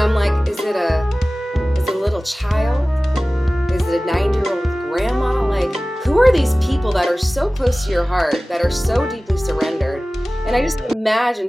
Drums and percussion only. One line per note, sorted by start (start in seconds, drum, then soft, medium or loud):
0.46 ride medium
0.57 cross-stick loud
0.57 hi-hat pedal medium
0.57 ride medium
0.90 kick medium
1.11 ride soft
1.21 kick medium
1.21 ride medium
1.56 kick medium
1.76 ride medium
1.87 cross-stick loud
1.87 hi-hat pedal soft
1.87 ride medium
2.07 kick medium
2.40 ride medium
2.51 kick loud
2.51 ride medium
2.73 cross-stick soft
3.04 ride medium
3.15 cross-stick loud
3.15 hi-hat pedal medium
3.15 ride medium
3.48 kick medium
3.69 kick medium
3.69 ride medium
3.79 kick medium
3.79 ride medium
4.14 kick medium
4.33 ride medium
4.45 cross-stick loud
4.45 hi-hat pedal soft
4.45 ride medium
4.65 kick medium
4.98 ride medium
5.09 ride medium
5.31 cross-stick soft
5.61 ride medium
5.73 cross-stick loud
5.73 hi-hat pedal medium
5.73 ride medium
5.95 cross-stick soft
6.05 kick medium
6.27 kick medium
6.27 ride soft
6.37 kick medium
6.37 ride medium
6.72 kick medium
6.91 ride medium
7.02 cross-stick loud
7.02 hi-hat pedal soft
7.02 ride medium
7.23 kick medium
7.56 ride medium
7.67 kick loud
7.67 crash medium
7.89 snare soft
8.20 ride medium
8.31 snare loud
8.31 hi-hat pedal medium
8.31 ride medium
8.53 snare soft
8.63 kick medium
8.85 kick medium
8.85 ride soft
8.95 kick medium
8.95 ride medium
9.30 kick medium
9.49 ride medium
9.61 snare loud
9.61 hi-hat pedal soft
9.61 ride medium
9.81 kick medium
10.14 ride medium
10.25 ride medium
10.47 snare soft
10.78 ride medium
10.89 hi-hat pedal medium
10.89 ride medium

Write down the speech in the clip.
i'm like is it a is it a little child? Is it a 90 year old grandma? Like who are these people that are so close to your heart that are so deeply surrendered? And i just mm, imagine